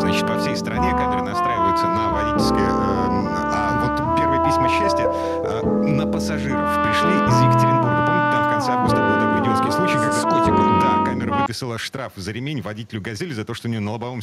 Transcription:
Already playing: upright bass G2, grand piano F3 A3 D4 G4 B4
0.00 trombone D4
0.73 upright bass D2, trombone B3
1.32 trombone F4
1.57 trombone E4
1.81 upright bass F2
2.09 upright bass C#2
2.13 trombone D4
2.35 upright bass C2, grand piano E3 A3 C4 D4, trombone C4
2.39 grand piano G4
2.95 trombone B3
3.20 upright bass C#2, trombone D4
4.03 upright bass E2, trombone E4
4.44 grand piano G5
4.65 grand piano E5
4.83 grand piano D5
5.05 grand piano C5
5.23 grand piano B4
5.44 grand piano A4
5.63 upright bass E2, grand piano E3 G#3 B3
5.67 grand piano D4 G#4
6.50 trombone D4
7.01 grand piano G#3 B3 E4
7.25 upright bass B2, trombone E4
7.84 trombone D4
8.64 trombone B3
8.82 grand piano E3 A3
8.86 upright bass A2, grand piano C4 B4, trombone D4
8.93 grand piano G4
9.43 trombone C4
9.68 trombone D4
10.23 trombone E4
10.43 upright bass F#2, grand piano E3 G#3 A#3 C#4
10.49 trombone D#4, grand piano F#4
11.30 trombone C#4

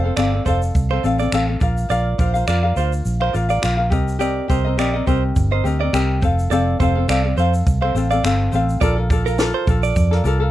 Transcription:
Already playing: fingered electric bass F1, clean electric guitar C5
0.04 ukulele C4 A4 F5
0.16 fingered electric bass G1, ukulele C4 A4 D5 F5, clean electric guitar D5, finger snap, shaker
0.32 ukulele C4 A4 F5
0.45 fingered electric bass F1, ukulele C4 A4 D5 F5, clean electric guitar C5, kick, shaker
0.62 shaker
0.75 fingered electric bass C2, kick, shaker
0.90 ukulele C4 A4 F5, clean electric guitar C5, finger snap
1.03 fingered electric bass A1, ukulele C4 A4 D5 F5, shaker
1.19 ukulele C4 A4 F5, clean electric guitar D5, shaker
1.32 fingered electric bass A1, ukulele C4 A4 D5 F5, finger snap, shaker
1.47 ukulele C4 A4 F5
1.60 fingered electric bass A#1, ukulele F4 A#4 D5 F5, kick, shaker
1.77 shaker
1.89 fingered electric bass A#1, ukulele F4 A#4 D5 F5, clean electric guitar D5, shaker
2.18 fingered electric bass A#1, ukulele F4 A#4 D5 F5, clean electric guitar C5, kick, shaker
2.34 ukulele F4 A#4 F5, shaker
2.47 fingered electric bass F2, ukulele F4 A#4 D5 F5, clean electric guitar D5, finger snap, shaker
2.63 ukulele F4 A#4 F5
2.76 fingered electric bass D2, ukulele F4 A#4 D5 F5, clean electric guitar C5, shaker
2.93 shaker
3.05 fingered electric bass A#1, shaker
3.20 ukulele F4 A#4 F5, clean electric guitar C5, finger snap
3.33 fingered electric bass A1, ukulele F4 A#4 D5 F5, shaker
3.49 ukulele F4 A#4 F5, clean electric guitar D5, shaker
3.62 fingered electric bass A#1, ukulele F4 A#4 D5 F5, finger snap, shaker
3.77 ukulele F4 A#4 F5
3.90 fingered electric bass C2, ukulele C4 G4 A#4 D#5, kick, shaker
4.08 shaker
4.19 ukulele C4 G4 A#4 D#5, clean electric guitar D5, shaker
4.48 fingered electric bass C2, ukulele C4 G4 A#4 D#5, clean electric guitar C5, kick, shaker
4.65 ukulele C4 A#4 D#5
4.77 fingered electric bass A#1, ukulele C4 G4 A#4 D#5, clean electric guitar D5, finger snap, shaker
4.94 ukulele C4 A#4 D#5
5.06 fingered electric bass C2, ukulele C4 G4 A#4 D#5, clean electric guitar C5, kick, shaker
5.36 fingered electric bass G1, kick, shaker
5.51 ukulele C4 A#4 D#5, clean electric guitar C5
5.64 fingered electric bass D2, ukulele C4 G4 A#4 D#5, shaker
5.80 ukulele C4 A#4 D#5, clean electric guitar D5
5.93 fingered electric bass C2, ukulele C4 G4 A#4 D#5, finger snap, shaker
6.21 fingered electric bass F1, ukulele C4 A4 C5 F5, kick, shaker
6.39 shaker
6.51 fingered electric bass F1, ukulele C4 A4 C5 F5, clean electric guitar D5, shaker
6.79 fingered electric bass F1, ukulele C4 A4 C5 F5, clean electric guitar C5, kick, shaker
6.95 ukulele C4 A4 F5
7.08 fingered electric bass C2, ukulele C4 A4 C5 F5, clean electric guitar D5, finger snap, shaker
7.23 ukulele C4 F5
7.36 fingered electric bass F2, ukulele C4 A4 C5 F5, clean electric guitar C5, shaker
7.54 shaker
7.67 fingered electric bass C2, kick, shaker
7.81 ukulele C4 A4 F5, clean electric guitar C5, finger snap
7.95 fingered electric bass A1, ukulele C4 A4 C5 F5, shaker
8.10 ukulele C4 A4 F5, clean electric guitar D5, shaker
8.23 fingered electric bass G1, ukulele C4 A4 C5 F5, finger snap, shaker
8.52 fingered electric bass A1, ukulele C4 A4 C5 F5, shaker
8.69 shaker
8.81 fingered electric bass A#1, ukulele F4 A4 A#4 D5, clean electric guitar D5, kick, shaker
8.96 ukulele F4 A4 A#4
9.10 ukulele F4 A4 A#4 D5, kick, shaker
9.25 ukulele F4 A4 A#4, clean electric guitar A#4, shaker
9.38 ukulele F4 A4 A#4 D5, snare, shaker
9.54 clean electric guitar C5
9.67 fingered electric bass A#1, ukulele F4 A4 A#4 D5, kick, shaker
9.83 clean electric guitar D5, shaker
9.96 fingered electric bass F2, kick, shaker
10.11 ukulele F4 A4 A#4, snare
10.24 fingered electric bass C2, ukulele F4 A4 A#4 D5, shaker
10.40 ukulele F4 A4 A#4

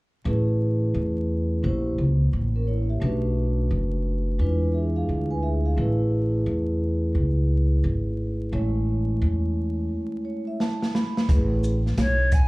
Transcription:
0.25 upright bass A1, vibraphone A3 C#4 E4 G#4 B4
0.94 upright bass E2
1.63 upright bass A#1, vibraphone A#3 C#4 E4 G4 C5
1.98 upright bass C#2
2.33 upright bass A1
2.56 vibraphone C#4 A#4
2.67 vibraphone E4 C#5
2.89 vibraphone G4 E5
3.00 upright bass B1, vibraphone A3 C#4 D4 F#4 B4
3.71 upright bass F#1
4.39 upright bass E2, vibraphone G#3 D4 E4 F4 B4
4.74 vibraphone G#4 E5
4.96 vibraphone G#4 F5
5.09 upright bass D2
5.31 vibraphone B4 G#5
5.43 vibraphone G#4 E5
5.66 vibraphone G#4 F5
5.77 upright bass A1, vibraphone A3 C#4 E4 G#4 B4
6.46 upright bass E2
7.15 upright bass C#2
7.84 upright bass G#1
8.52 upright bass A1, vibraphone G#3 A3 C#4 E4 C#5
9.22 upright bass E2
10.25 vibraphone C#5
10.47 vibraphone E5
10.60 vibraphone A5, snare
10.82 snare
10.95 vibraphone B5, snare
11.17 snare
11.28 upright bass A1, vibraphone A3 C#4 E4 G#4 B4, kick, closed hi-hat
11.64 shaker
11.86 snare
11.97 upright bass B1, flute C#5, snare, closed hi-hat
12.32 flute G#5, kick, closed hi-hat, shaker

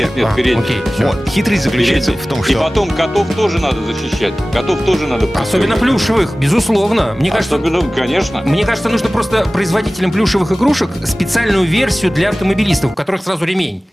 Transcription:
Already playing: grand piano C#3, tonewheel organ C#3 F3 G#3 F4 G#4
0.03 fingered electric bass G#1, grand piano C#4 F4 A#4, saxophone section F4 G#4 C#5, snare, clap, ride, tambourine
0.30 kick, snare, ride, tambourine
0.44 fingered electric bass F1, grand piano B3 C#4 F4 G#4 C#5, tonewheel organ B3 C#4 G#4, saxophone section G#4 B4, kick, ride, tambourine
0.71 clap, ride, tambourine
0.86 fingered electric bass A#1, grand piano B3 C#4 F4 G#4 C#5, kick, snare, clap, ride, tambourine
1.12 fingered electric bass G1, saxophone section G#4, kick, ride, tambourine
1.27 fingered electric bass F#1, tonewheel organ C#3 F#3 A#3 F#4 A#4, grand piano C#4 F#4 A#4, saxophone section C#4 F#4 A#4, kick, ride, tambourine
1.53 fingered electric bass G#1, saxophone section F#4 A#4 C#5, snare, ride, tambourine
1.67 fingered electric bass A#1, grand piano C#4 F#4 C5, snare, clap, ride, tambourine
1.94 kick, snare, ride, tambourine
2.08 fingered electric bass D#2, grand piano C#4 F#4 A#4, kick, ride, tambourine
2.35 clap, ride, tambourine
2.49 fingered electric bass C#2, grand piano C#4 F#4 A#4, kick, snare, clap, ride, tambourine
2.75 fingered electric bass E2, kick, ride, tambourine
2.89 fingered electric bass D#2, tonewheel organ D#3 F#3, grand piano D#3 D#4 F#4 A#4, saxophone section A#3 D#4 F#4, kick, ride, tambourine
3.16 fingered electric bass F2, snare, ride, tambourine
3.30 fingered electric bass F#2, saxophone section D#4 F#4 A#4, grand piano D#4 F#4 A#4, snare, clap, ride, tambourine
3.57 kick, snare, ride, tambourine
3.71 fingered electric bass D#2, grand piano D#4 F#4 A#4, saxophone section D#4 G#4, kick, ride, tambourine
3.98 clap, ride, tambourine
4.12 fingered electric bass C#2, grand piano D#4 F#4 G#4, kick, snare, clap, ride, tambourine
4.38 fingered electric bass A1, saxophone section F#4, kick, ride, tambourine
4.52 fingered electric bass G#1, grand piano G#2 C#4 F4 G#4, tonewheel organ C#3 F3 G#3 F4 G#4, saxophone section C#4 F4 G#4, kick, ride, tambourine
4.79 fingered electric bass A#1, snare, ride, tambourine
4.93 fingered electric bass G#1, saxophone section C#4 F4 A#4, grand piano C#4 F4 A#4, snare, clap, ride, tambourine
5.20 fingered electric bass A#1, kick, snare, ride, tambourine
5.33 fingered electric bass G#1, grand piano G#2 C4 D#4 G#4, tonewheel organ C3 D#3 G#3 D#4, saxophone section D#4 G#4 C5, kick, ride, tambourine
5.61 clap, ride, tambourine
5.76 fingered electric bass F#1, grand piano C4 D#4 G#4, kick, snare, clap, tambourine
5.89 high tom
6.02 fingered electric bass D2, mid tom, tambourine
6.09 floor tom
6.17 fingered electric bass C#2, grand piano F3 A#3 D#4, tonewheel organ F3 G#3 A#3 F4 G#4, kick, closed hi-hat
6.43 snare, closed hi-hat
6.58 fingered electric bass F2, kick, snare, closed hi-hat
6.85 grand piano A#4, snare, closed hi-hat
6.98 fingered electric bass G#1, grand piano C#5, kick, closed hi-hat
7.26 grand piano G#4, closed hi-hat
7.39 fingered electric bass C2, snare, closed hi-hat
7.55 grand piano A#4
7.66 closed hi-hat
7.80 fingered electric bass A#1, grand piano G#3 C4 C#4 C5, tonewheel organ C5, kick, closed hi-hat
8.07 snare, closed hi-hat
8.21 fingered electric bass C#2, grand piano C#5, kick, snare, closed hi-hat
8.48 grand piano D#5, closed hi-hat
8.62 fingered electric bass A#1, grand piano G#3 C4 D4 D5, tonewheel organ G#3 D4 G#4, kick, closed hi-hat
8.89 grand piano C5, closed hi-hat
9.04 fingered electric bass C2, snare, closed hi-hat
9.30 fingered electric bass B1, grand piano A#4, closed hi-hat
9.45 fingered electric bass A#1, tonewheel organ D#3 F#3 A#3 C#4 F5, grand piano G#4, kick, closed hi-hat
9.70 grand piano F#3 C#4 F4, snare, closed hi-hat
9.86 fingered electric bass D#2, grand piano F#4, kick, snare, closed hi-hat
10.12 snare, closed hi-hat
10.26 fingered electric bass C#2, grand piano F#3 C#4 F4, kick, closed hi-hat
10.54 closed hi-hat
10.68 fingered electric bass F2, snare, closed hi-hat
10.94 fingered electric bass A1, closed hi-hat
11.09 fingered electric bass G#1, tonewheel organ C#3 F3 G#3 G#4, grand piano G#3 C#4 F4, kick, closed hi-hat
11.35 snare, closed hi-hat
11.50 fingered electric bass A#1, kick, snare, closed hi-hat
11.75 grand piano G#4, closed hi-hat
11.90 fingered electric bass G#1, tonewheel organ D#3 C4 F#4, grand piano A#3 C4 F#4 C5, kick, closed hi-hat
12.17 closed hi-hat
12.30 fingered electric bass A#1, grand piano D#5, snare, closed hi-hat
12.58 fingered electric bass D2, closed hi-hat
12.70 fingered electric bass C#2, grand piano A#3 D#4 F4 F5, tonewheel organ A#3 C#4 F4, kick, closed hi-hat, tambourine

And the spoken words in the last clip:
Нет, нет, А, передний. окей, все. Вот. Хитрость заключается Передний. в том, И что... потом котов тоже надо защищать. Котов тоже надо Особенно плюшевых, безусловно. Мне кажется, Особенно, конечно. мне кажется, нужно просто производителям плюшевых игрушек специальную версию для автомобилистов, у которых сразу ремень.